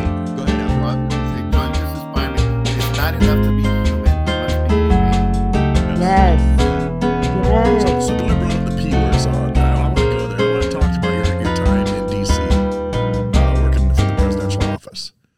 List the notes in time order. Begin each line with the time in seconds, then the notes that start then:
Already playing: F3 A3 D4 G4
0.05 F2, closed hi-hat
0.26 closed hi-hat
0.47 A3 D4 G4, kick, cross-stick, closed hi-hat
0.68 C2 C3, kick, closed hi-hat
0.89 closed hi-hat
1.10 A3 D4 G4, cross-stick, closed hi-hat
1.31 F2, closed hi-hat
1.52 D#2 D#3 A#3 C#4 G4, kick, closed hi-hat
1.73 D#2, cross-stick, closed hi-hat
1.95 closed hi-hat
2.16 A#3 C#4 G4, kick, closed hi-hat
2.37 A#1 A#2, kick, snare
2.65 snare
2.78 A#3 C#4 G4, snare
2.93 snare
3.01 D#2
3.20 G#1 G#3 D#4 F4 C5, kick, cross-stick, closed hi-hat
3.42 closed hi-hat
3.63 D#4 F4 C5, closed hi-hat
3.84 D#2, kick, cross-stick, closed hi-hat
4.06 D#2 D#3, kick, closed hi-hat
4.26 D#4 F4 C5, closed hi-hat
4.48 D#2, cross-stick, closed hi-hat
4.69 A3 E4 G#4, kick, closed hi-hat
4.90 F#1 F#3, kick, closed hi-hat
5.12 cross-stick, closed hi-hat
5.33 closed hi-hat
5.53 C#2 A3 D#4 G4, kick, closed hi-hat
5.75 F1 F3, kick, cross-stick, closed hi-hat
5.95 closed hi-hat
6.16 C2 A3 D#4 G4, closed hi-hat
6.38 kick, closed hi-hat
6.58 E1 E3 B3 C#4 G#4, kick, cross-stick, closed hi-hat
6.79 closed hi-hat
7.01 B3 C#4 G#4, closed hi-hat
7.22 B1, kick, cross-stick, closed hi-hat
7.43 B1 B2, kick, closed hi-hat
7.64 B3 C#4 G#4, closed hi-hat
7.86 D#2, cross-stick, closed hi-hat
8.07 A3 D#4, kick, closed hi-hat
8.28 F1 F3, kick, closed hi-hat
8.50 cross-stick, closed hi-hat
8.70 closed hi-hat
8.91 C2 A3 D#4 F#4, kick, closed hi-hat
9.12 C2 C3, kick, cross-stick, closed hi-hat
9.33 closed hi-hat
9.55 C2 A3 D#4 F#4, closed hi-hat
9.75 kick, closed hi-hat
9.96 A#1 A#3 C#4 G#4 C5, kick, cross-stick, closed hi-hat
10.19 closed hi-hat
10.38 C#4 G#4 C5, closed hi-hat
10.60 F2, kick, cross-stick, closed hi-hat
10.81 F2 F3, kick, closed hi-hat
11.02 C#4 G#4 C5, closed hi-hat
11.23 F2, cross-stick, closed hi-hat
11.44 D#4 F4 B4, kick, closed hi-hat
11.65 G1 G3, kick, closed hi-hat
11.86 cross-stick, closed hi-hat
12.08 closed hi-hat
12.29 D#2 D#4 F4 B4, kick, closed hi-hat
12.50 D#2 G3, kick, cross-stick, closed hi-hat
12.71 closed hi-hat
12.93 A#1 D#4 F4 B4, closed hi-hat
13.13 kick, closed hi-hat
13.33 C2 C3 A#3 D#4 G4, kick, cross-stick, closed hi-hat
13.55 closed hi-hat
13.77 closed hi-hat
13.97 G2 A#3 D#4 G4, kick, cross-stick, closed hi-hat
14.17 G2, kick, closed hi-hat
14.40 closed hi-hat
14.60 G2 A#3 D#4 G4, cross-stick, closed hi-hat